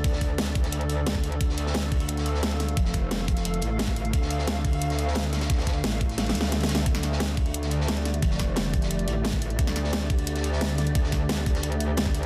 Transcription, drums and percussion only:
0.04 kick, closed hi-hat
0.13 snare
0.21 kick, closed hi-hat
0.38 snare, closed hi-hat
0.55 kick, closed hi-hat
0.63 snare, closed hi-hat
0.72 closed hi-hat
0.81 closed hi-hat
0.89 closed hi-hat
1.06 snare, closed hi-hat
1.15 kick, closed hi-hat
1.24 closed hi-hat
1.32 closed hi-hat
1.41 kick, closed hi-hat
1.49 snare
1.58 closed hi-hat
1.66 snare
1.74 snare, closed hi-hat
1.92 kick, closed hi-hat, open hi-hat
2.00 closed hi-hat
2.08 closed hi-hat
2.17 snare, closed hi-hat
2.26 closed hi-hat
2.34 snare
2.43 snare, closed hi-hat
2.51 closed hi-hat
2.60 snare, closed hi-hat
2.69 closed hi-hat
2.77 kick, closed hi-hat
2.85 snare
2.93 kick, closed hi-hat
3.11 snare, closed hi-hat
3.28 kick, closed hi-hat
3.36 snare, closed hi-hat
3.45 closed hi-hat
3.54 closed hi-hat
3.62 closed hi-hat
3.79 snare, closed hi-hat
3.88 kick, closed hi-hat
3.96 closed hi-hat
4.05 closed hi-hat
4.13 kick, closed hi-hat
4.22 snare
4.30 closed hi-hat
4.38 snare
4.47 snare, closed hi-hat
4.64 kick, closed hi-hat, open hi-hat
4.73 closed hi-hat
4.82 closed hi-hat
4.90 snare, closed hi-hat
4.99 closed hi-hat
5.08 snare
5.15 snare, closed hi-hat
5.24 closed hi-hat
5.33 snare, closed hi-hat
5.41 snare, closed hi-hat
5.50 kick, snare, closed hi-hat
5.58 snare, closed hi-hat
5.67 kick, snare, closed hi-hat
5.84 snare, closed hi-hat, open hi-hat
6.01 kick, closed hi-hat
6.09 snare, closed hi-hat
6.18 snare, closed hi-hat
6.27 snare, closed hi-hat
6.35 closed hi-hat
6.41 snare
6.43 snare, closed hi-hat
6.52 snare, closed hi-hat
6.61 snare, closed hi-hat
6.69 snare, closed hi-hat
6.75 snare, closed hi-hat
6.86 kick, closed hi-hat
6.95 snare
7.03 snare, closed hi-hat
7.12 snare
7.20 snare, closed hi-hat
7.37 kick, closed hi-hat, open hi-hat
7.46 closed hi-hat
7.54 closed hi-hat
7.62 snare, closed hi-hat
7.71 closed hi-hat
7.80 snare
7.88 snare, closed hi-hat
7.97 closed hi-hat
8.05 snare, closed hi-hat
8.14 closed hi-hat
8.22 kick, closed hi-hat
8.30 snare
8.39 kick, snare, closed hi-hat
8.56 snare, closed hi-hat
8.73 kick, closed hi-hat
8.82 snare, closed hi-hat
8.91 closed hi-hat
8.99 closed hi-hat
9.08 closed hi-hat
9.24 snare, closed hi-hat
9.33 kick, closed hi-hat
9.42 closed hi-hat
9.50 closed hi-hat
9.59 kick, closed hi-hat
9.67 snare
9.76 snare, closed hi-hat
9.84 snare
9.93 snare, closed hi-hat
10.10 kick, closed hi-hat, open hi-hat
10.19 closed hi-hat
10.27 closed hi-hat
10.35 snare, closed hi-hat
10.44 closed hi-hat
10.52 snare
10.61 snare, closed hi-hat
10.70 closed hi-hat
10.78 snare, closed hi-hat
10.87 closed hi-hat
10.95 kick, closed hi-hat
11.04 snare
11.12 kick, snare, closed hi-hat
11.29 snare, closed hi-hat
11.46 kick, closed hi-hat
11.54 snare, closed hi-hat
11.63 closed hi-hat
11.72 closed hi-hat
11.80 closed hi-hat
11.97 snare, closed hi-hat
12.06 kick, closed hi-hat
12.15 closed hi-hat

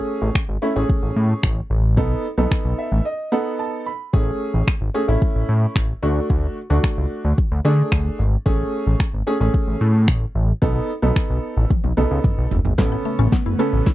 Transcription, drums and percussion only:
0.35 finger snap, kick
0.89 kick
1.43 finger snap, kick
1.97 kick
2.51 finger snap, kick
4.14 kick
4.67 finger snap, kick
5.22 kick
5.76 finger snap, kick
6.30 kick
6.84 finger snap, kick
7.38 kick
7.92 finger snap, kick
8.46 kick
9.00 finger snap, kick
9.54 kick
10.08 finger snap, kick
10.62 kick
11.16 finger snap, kick
11.70 kick, high tom
11.84 high tom
11.97 mid tom
12.24 kick, mid tom
12.51 floor tom
12.65 floor tom
12.78 kick, snare
13.32 kick, snare
13.86 kick, snare

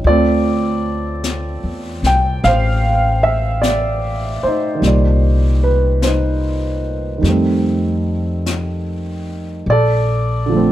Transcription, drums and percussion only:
0.04 brush sweep
1.24 brush sweep, snare, hi-hat pedal
2.03 snare
2.43 brush sweep, snare
3.63 brush sweep, snare, hi-hat pedal
4.83 brush sweep, snare
6.02 brush sweep, snare, hi-hat pedal
7.24 brush sweep, snare
8.46 brush sweep, snare, hi-hat pedal
9.67 brush sweep

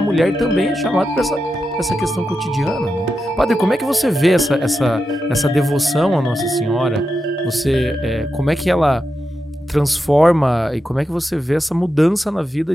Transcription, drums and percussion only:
0.18 kendang slap, kendang high, kendang low
0.68 kendang slap
0.84 kendang high
1.01 kendang slap
1.18 kendang high
1.36 kendang slap
1.54 kendang slap, kendang low
1.72 kendang slap
1.90 kendang low
2.09 kendang slap
2.47 kendang slap
2.67 kendang low
3.08 kendang slap, kendang high, kendang low
3.50 kendang high
3.72 kendang slap
4.17 kendang slap
4.39 kendang high
4.63 kendang slap
4.86 kendang slap, kendang low
5.10 kendang slap
5.35 kendang low
5.60 kendang slap
5.87 kendang slap
6.13 kendang slap
6.40 kendang slap, kendang low
6.96 kendang slap, kendang high, kendang low
7.54 kendang low

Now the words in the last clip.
mulher também é chamada para essa, essa questão cotidiana, né? Padre, como é que você vê essa, essa, essa devoção à Nossa Senhora? Você, é, como é que ela transforma e como é que você vê essa mudança na vida